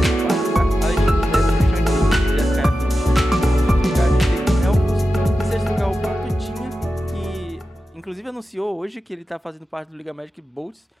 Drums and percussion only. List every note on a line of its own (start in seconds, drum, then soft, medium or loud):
0.04 kick medium
0.04 clap loud
0.04 shaker medium
0.19 shaker medium
0.30 cross-stick loud
0.30 snare medium
0.30 open hi-hat medium
0.30 shaker medium
0.45 shaker medium
0.56 kick loud
0.56 shaker medium
0.71 shaker medium
0.82 open hi-hat medium
0.82 shaker medium
0.97 cross-stick medium
0.97 shaker medium
1.08 kick medium
1.08 shaker medium
1.23 cross-stick loud
1.23 shaker medium
1.34 open hi-hat medium
1.34 shaker loud
1.49 cross-stick medium
1.49 shaker medium
1.60 kick loud
1.60 shaker medium
1.76 shaker medium
1.86 cross-stick loud
1.86 open hi-hat medium
1.86 shaker medium
2.12 kick medium
2.12 clap loud
2.12 shaker medium
2.28 shaker medium
2.39 open hi-hat medium
2.39 shaker medium
2.54 shaker medium
2.65 kick loud
2.65 shaker medium
2.80 shaker medium
2.91 open hi-hat soft
2.91 shaker medium
3.06 shaker medium
3.17 kick medium
3.17 clap loud
3.17 shaker medium
3.32 snare medium
3.32 shaker medium
3.43 cross-stick loud
3.43 open hi-hat medium
3.43 shaker loud
3.58 shaker medium
3.69 kick loud
3.69 shaker medium
3.84 snare medium
3.84 shaker medium
3.95 open hi-hat medium
3.95 shaker loud
4.21 kick medium
4.21 clap loud
4.21 shaker medium
4.36 shaker medium
4.47 cross-stick loud
4.47 snare medium
4.47 open hi-hat medium
4.47 shaker medium
4.63 shaker medium
4.73 kick loud
4.73 shaker medium
4.88 shaker soft
4.99 shaker medium
5.14 cross-stick medium
5.14 shaker soft
5.25 kick medium
5.25 shaker medium
5.40 cross-stick medium
5.40 shaker soft
5.51 shaker medium
5.66 cross-stick medium
5.66 shaker soft
5.78 kick loud
5.78 shaker medium
5.93 shaker medium
6.04 cross-stick medium
6.04 shaker medium
6.30 kick medium
6.30 shaker medium
6.45 shaker medium
6.56 shaker medium
6.71 shaker medium
6.82 shaker medium
6.97 shaker soft
7.08 shaker medium
7.23 shaker medium
7.35 shaker medium
7.49 shaker soft
7.60 cross-stick medium
7.60 shaker medium
7.76 shaker soft
7.87 shaker medium
8.02 shaker medium
8.13 shaker medium
8.39 snare medium
8.39 shaker medium
8.54 snare medium
8.54 shaker medium
8.65 snare medium
8.65 shaker medium
8.80 snare medium
8.80 shaker medium